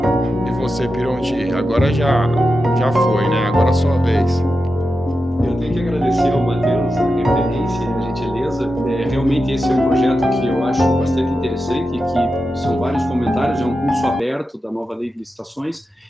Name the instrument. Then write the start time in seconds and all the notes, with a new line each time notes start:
grand piano
0.03 A#1 A#2 A#4 C#5 F#5 A#5
0.33 F#3
0.62 A#3
0.91 F#4
1.19 C#4
1.48 A#3
1.77 D#1 D#2
2.07 A#2 F4 F5
2.36 D#3 F#4 F#5
2.64 A#3 A#4 A#5
2.94 F#3 C5 C6
3.24 D#3 A#4 A#5
3.54 F1 F2 A4 C5 F5 A5
3.84 C3
4.15 A3 F4 A4 F5
4.45 C4
4.76 A3
5.07 C4
5.39 A#1 A#2
5.70 F3
6.01 C#4 F#4 F#5
6.18 F4 C#5 F5
6.34 A#2
6.63 F3 D#4 D#5
6.95 C#4 F4 F5
7.25 A#1 A#2 A#4 C#5 F#5 A#5
7.57 F#3
7.87 A#3
8.18 F#4
8.47 C#4
8.77 A#3
9.05 C2 C3
9.35 G3
9.63 C4 F#4 F#5
9.78 E4 E5
9.90 C3 F#4 F#5
10.21 G3 G4 E5 G5
10.48 C4
10.78 F1 F2 A4 C5 F5 A5
11.08 C3
11.37 A3
11.68 F4 A5
12.00 C5 F5
12.16 D#5 F5
12.32 A3 C#5
12.64 F2 G#4 F5
12.95 C3 G#5
13.26 G#3 G5
13.42 F5
13.57 C3
13.88 C4 G#5
14.04 G5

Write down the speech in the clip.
E você, Pironti, agora já, já foi, né? Agora é a sua vez. Eu tenho que agradecer ao Matheus a referência e a gentileza. É, realmente esse é um projeto que eu acho bastante interessante, que são vários comentários, é um curso aberto da nova lei de licitações.